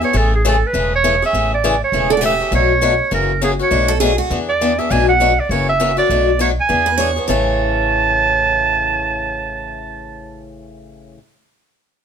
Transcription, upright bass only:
0, 0, Header, 1, 2, 480
1, 0, Start_track
1, 0, Key_signature, 3, "major"
1, 0, Tempo, 298211
1, 225, Time_signature, 4, 2, 24, 8
1, 19391, End_track
2, 0, Start_track
2, 0, Title_t, "Upright bass"
2, 0, Program_c, 0, 32
2, 225, Note_on_c, 0, 33, 89
2, 991, Note_off_c, 0, 33, 0
2, 1182, Note_on_c, 0, 28, 84
2, 1949, Note_off_c, 0, 28, 0
2, 2141, Note_on_c, 0, 33, 78
2, 2908, Note_off_c, 0, 33, 0
2, 3092, Note_on_c, 0, 28, 77
2, 3861, Note_off_c, 0, 28, 0
2, 4049, Note_on_c, 0, 35, 87
2, 4818, Note_off_c, 0, 35, 0
2, 5018, Note_on_c, 0, 30, 90
2, 5783, Note_off_c, 0, 30, 0
2, 5970, Note_on_c, 0, 35, 80
2, 6737, Note_off_c, 0, 35, 0
2, 6929, Note_on_c, 0, 40, 88
2, 7697, Note_off_c, 0, 40, 0
2, 7897, Note_on_c, 0, 35, 87
2, 8662, Note_off_c, 0, 35, 0
2, 8843, Note_on_c, 0, 30, 84
2, 9613, Note_off_c, 0, 30, 0
2, 9810, Note_on_c, 0, 35, 81
2, 10578, Note_off_c, 0, 35, 0
2, 10779, Note_on_c, 0, 40, 85
2, 11544, Note_off_c, 0, 40, 0
2, 11729, Note_on_c, 0, 33, 77
2, 17926, Note_off_c, 0, 33, 0
2, 19391, End_track
0, 0, End_of_file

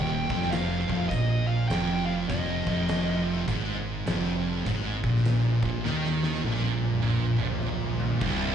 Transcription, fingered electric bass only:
0, 0, Header, 1, 2, 480
1, 0, Start_track
1, 0, Tempo, 591716
1, 899, Time_signature, 4, 2, 24, 8
1, 6928, End_track
2, 0, Start_track
2, 0, Title_t, "Fingered electric bass"
2, 0, Program_c, 0, 33
2, 0, Note_on_c, 0, 27, 99
2, 221, Note_off_c, 0, 27, 0
2, 242, Note_on_c, 0, 29, 85
2, 690, Note_off_c, 0, 29, 0
2, 724, Note_on_c, 0, 29, 94
2, 888, Note_off_c, 0, 29, 0
2, 900, Note_on_c, 0, 34, 90
2, 1347, Note_off_c, 0, 34, 0
2, 1379, Note_on_c, 0, 29, 90
2, 1827, Note_off_c, 0, 29, 0
2, 1864, Note_on_c, 0, 29, 107
2, 2144, Note_off_c, 0, 29, 0
2, 2164, Note_on_c, 0, 29, 88
2, 2788, Note_off_c, 0, 29, 0
2, 2822, Note_on_c, 0, 32, 96
2, 3269, Note_off_c, 0, 32, 0
2, 3304, Note_on_c, 0, 29, 92
2, 3750, Note_off_c, 0, 29, 0
2, 3785, Note_on_c, 0, 32, 99
2, 4064, Note_off_c, 0, 32, 0
2, 4086, Note_on_c, 0, 34, 94
2, 4532, Note_off_c, 0, 34, 0
2, 4565, Note_on_c, 0, 34, 95
2, 4729, Note_off_c, 0, 34, 0
2, 4738, Note_on_c, 0, 39, 96
2, 5187, Note_off_c, 0, 39, 0
2, 5223, Note_on_c, 0, 34, 90
2, 5669, Note_off_c, 0, 34, 0
2, 5699, Note_on_c, 0, 34, 96
2, 5981, Note_off_c, 0, 34, 0
2, 6004, Note_on_c, 0, 34, 92
2, 6628, Note_off_c, 0, 34, 0
2, 6663, Note_on_c, 0, 24, 98
2, 6928, Note_off_c, 0, 24, 0
2, 6928, End_track
0, 0, End_of_file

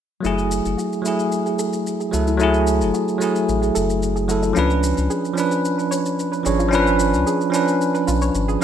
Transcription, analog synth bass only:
0, 0, Header, 1, 2, 480
1, 0, Start_track
1, 0, Key_signature, 3, "minor"
1, 0, Tempo, 540541
1, 216, Time_signature, 4, 2, 24, 8
1, 7663, End_track
2, 0, Start_track
2, 0, Title_t, "Analog synth bass"
2, 0, Program_c, 0, 38
2, 214, Note_on_c, 0, 30, 87
2, 542, Note_off_c, 0, 30, 0
2, 581, Note_on_c, 0, 30, 70
2, 676, Note_off_c, 0, 30, 0
2, 1895, Note_on_c, 0, 37, 84
2, 2499, Note_on_c, 0, 30, 76
2, 2512, Note_off_c, 0, 37, 0
2, 2594, Note_off_c, 0, 30, 0
2, 3097, Note_on_c, 0, 33, 85
2, 3294, Note_off_c, 0, 33, 0
2, 3339, Note_on_c, 0, 30, 84
2, 4023, Note_off_c, 0, 30, 0
2, 4058, Note_on_c, 0, 37, 88
2, 4384, Note_off_c, 0, 37, 0
2, 4422, Note_on_c, 0, 37, 77
2, 4516, Note_off_c, 0, 37, 0
2, 5736, Note_on_c, 0, 32, 87
2, 6343, Note_on_c, 0, 37, 76
2, 6356, Note_off_c, 0, 32, 0
2, 6436, Note_off_c, 0, 37, 0
2, 7175, Note_on_c, 0, 35, 97
2, 7373, Note_off_c, 0, 35, 0
2, 7412, Note_on_c, 0, 32, 85
2, 7611, Note_off_c, 0, 32, 0
2, 7663, End_track
0, 0, End_of_file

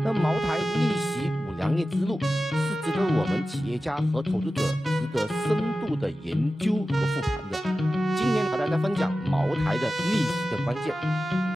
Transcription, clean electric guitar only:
0, 0, Header, 1, 2, 480
1, 0, Start_track
1, 0, Tempo, 586510
1, 1823, Time_signature, 4, 2, 24, 8
1, 9449, End_track
2, 0, Start_track
2, 0, Title_t, "Clean electric guitar"
2, 0, Program_c, 0, 27
2, 135, Note_on_c, 0, 51, 83
2, 296, Note_off_c, 0, 51, 0
2, 497, Note_on_c, 0, 53, 78
2, 578, Note_off_c, 0, 53, 0
2, 615, Note_on_c, 0, 51, 92
2, 697, Note_off_c, 0, 51, 0
2, 740, Note_on_c, 0, 53, 79
2, 899, Note_off_c, 0, 53, 0
2, 982, Note_on_c, 0, 49, 70
2, 1141, Note_off_c, 0, 49, 0
2, 1332, Note_on_c, 0, 51, 95
2, 1493, Note_off_c, 0, 51, 0
2, 1576, Note_on_c, 0, 54, 85
2, 1736, Note_off_c, 0, 54, 0
2, 1813, Note_on_c, 0, 49, 96
2, 1975, Note_off_c, 0, 49, 0
2, 2060, Note_on_c, 0, 51, 73
2, 2219, Note_off_c, 0, 51, 0
2, 2413, Note_on_c, 0, 54, 86
2, 2495, Note_off_c, 0, 54, 0
2, 2530, Note_on_c, 0, 51, 96
2, 2614, Note_off_c, 0, 51, 0
2, 2661, Note_on_c, 0, 54, 82
2, 2820, Note_off_c, 0, 54, 0
2, 2896, Note_on_c, 0, 49, 58
2, 3056, Note_off_c, 0, 49, 0
2, 3260, Note_on_c, 0, 51, 89
2, 3419, Note_off_c, 0, 51, 0
2, 3490, Note_on_c, 0, 54, 85
2, 3652, Note_off_c, 0, 54, 0
2, 3736, Note_on_c, 0, 49, 99
2, 3896, Note_off_c, 0, 49, 0
2, 3977, Note_on_c, 0, 51, 79
2, 4136, Note_off_c, 0, 51, 0
2, 4338, Note_on_c, 0, 53, 80
2, 4418, Note_off_c, 0, 53, 0
2, 4462, Note_on_c, 0, 51, 81
2, 4542, Note_off_c, 0, 51, 0
2, 4575, Note_on_c, 0, 53, 80
2, 4735, Note_off_c, 0, 53, 0
2, 4814, Note_on_c, 0, 49, 63
2, 4974, Note_off_c, 0, 49, 0
2, 5176, Note_on_c, 0, 51, 87
2, 5335, Note_off_c, 0, 51, 0
2, 5410, Note_on_c, 0, 54, 84
2, 5571, Note_off_c, 0, 54, 0
2, 5644, Note_on_c, 0, 49, 95
2, 5807, Note_off_c, 0, 49, 0
2, 6259, Note_on_c, 0, 54, 82
2, 6338, Note_off_c, 0, 54, 0
2, 6376, Note_on_c, 0, 51, 95
2, 6457, Note_off_c, 0, 51, 0
2, 6499, Note_on_c, 0, 54, 80
2, 6658, Note_off_c, 0, 54, 0
2, 6736, Note_on_c, 0, 49, 68
2, 6895, Note_off_c, 0, 49, 0
2, 7099, Note_on_c, 0, 51, 95
2, 7257, Note_off_c, 0, 51, 0
2, 7336, Note_on_c, 0, 54, 85
2, 7495, Note_off_c, 0, 54, 0
2, 7586, Note_on_c, 0, 49, 105
2, 7742, Note_off_c, 0, 49, 0
2, 7824, Note_on_c, 0, 51, 77
2, 7981, Note_off_c, 0, 51, 0
2, 8176, Note_on_c, 0, 53, 79
2, 8256, Note_off_c, 0, 53, 0
2, 8297, Note_on_c, 0, 51, 92
2, 8378, Note_off_c, 0, 51, 0
2, 8424, Note_on_c, 0, 53, 80
2, 8582, Note_off_c, 0, 53, 0
2, 8662, Note_on_c, 0, 49, 65
2, 8820, Note_off_c, 0, 49, 0
2, 9025, Note_on_c, 0, 51, 83
2, 9182, Note_off_c, 0, 51, 0
2, 9261, Note_on_c, 0, 54, 88
2, 9420, Note_off_c, 0, 54, 0
2, 9449, End_track
0, 0, End_of_file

